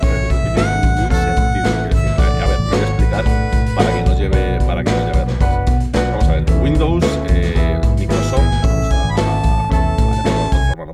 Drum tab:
HH |x-x-x-xxx-x-x-x-|x-x-x-xxx-xxx-x-|x-x-x-x-x-xxx-x-|x-x-x-xxx-xxx-x-|
SD |----o--o----o--o|----o--o----o---|----o--o----o---|----o--o----o--o|
BD |o-o---o-o-o---o-|o-o---o-o-o---o-|o-o---o-o-o---o-|o-o---o-o-o---o-|

HH |x-x-x-x-x-xxx-x-|
SD |----o-------o---|
BD |o-o---o-o-o---o-|